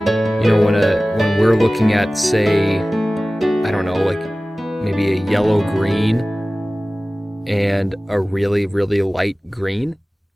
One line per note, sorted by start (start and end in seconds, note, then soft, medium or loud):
0.06 0.61 A2 medium
0.06 0.40 A4 medium
0.06 0.41 C#5 loud
0.25 0.99 E4 medium
0.45 0.80 E3 medium
0.45 0.78 G#4 medium
0.45 0.79 B4 medium
0.62 1.19 A3 medium
0.82 1.19 E3 medium
0.82 1.17 A4 medium
0.82 1.18 C#5 loud
1.00 1.19 E4 medium
1.19 2.43 D3 medium
1.19 1.58 A4 medium
1.19 1.58 D5 medium
1.39 1.59 F#4 medium
1.60 2.00 D4 soft
1.60 2.22 F#4 medium
1.60 2.43 B4 medium
1.81 2.45 A3 soft
2.02 2.46 D4 medium
2.23 2.46 F#4 medium
2.46 3.94 E3 medium
2.46 3.39 E4 soft
2.46 3.39 A4 medium
2.68 3.15 C#4 medium
2.92 3.40 A3 soft
3.16 3.42 C#4 soft
3.41 3.97 A3 soft
3.41 3.68 D4 medium
3.41 3.95 F#4 medium
3.69 3.97 C#4 soft
3.95 5.43 E3 medium
3.95 5.75 E4 soft
3.95 5.87 G#4 medium
4.25 4.91 D4 soft
4.58 5.26 B3 soft
4.93 5.59 D4 soft
5.27 8.72 A2 soft
5.27 5.58 B3 soft
5.44 8.88 E3 soft
5.59 9.03 C#4 soft
5.59 5.92 D4 soft
5.76 9.20 E4 soft
5.91 9.35 A4 medium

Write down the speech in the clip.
you know when a when we're looking at say I don't know, like maybe a yellow green and a really really light green